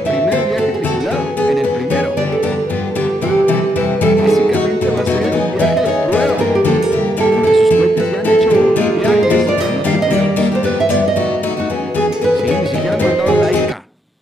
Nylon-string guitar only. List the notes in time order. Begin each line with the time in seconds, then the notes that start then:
0.06 E5
0.32 C5
0.59 A4
0.74 G#4
0.86 A4
1.00 F#4
1.39 G#4
1.64 B4
1.91 C#5
2.17 D5
2.32 A4
2.43 B4
2.91 A4
2.96 G4
3.23 G4
3.76 B4
4.03 A4
4.27 G#4
4.54 F#4
4.82 A4
4.97 B4
5.24 C#5
5.35 D#5
5.61 E5
5.77 D#5
5.88 C#5
6.29 B4
6.41 A#4
6.55 G4
6.68 A4
6.82 A#4
7.20 A4
7.47 A4
8.00 B4
8.27 A4
8.55 G4
8.81 F4
9.08 G#4
9.23 C5
9.48 D5
9.60 D#5
9.87 F5
10.02 D#5
10.12 D5
10.55 C5
10.65 B4
10.80 E5
10.90 D5
11.08 D#5
11.60 F#4
11.98 G#4
12.12 A4
12.24 B4
12.39 B4
12.51 C#5
12.66 C#5
12.75 D#5
12.92 C#5
13.02 C5
13.28 G#4
13.43 F#4
13.55 G#4
13.69 F#4